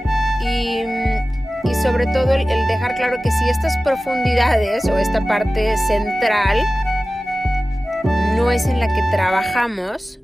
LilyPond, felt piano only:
\new Staff \with { instrumentName = "Felt piano" } { \time 4/4 \key fis \phrygian \tempo 4 = 150 <fis a cis' a' cis''>1 | <fis a d' a' d''>1~ | <fis a d' a' d''>1 | <fis a cis' a' cis''>1~ |
<fis a cis' a' cis''>1 | <fis a d' a' d''>1 | }